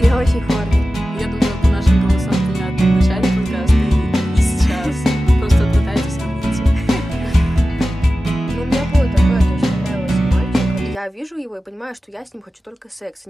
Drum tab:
HH |xxxxxxxx|xxxxxxxx|xxxxxxxx|xxxxxxxx|
SD |--o---o-|--o---o-|--o---o-|--o---o-|
BD |oo-o---o|oo---o--|oo-oo--o|oo---o--|

HH |xxxxxxxx|xxxxxxxx|
SD |--o---o-|--o---o-|
BD |oo-o---o|oo---o--|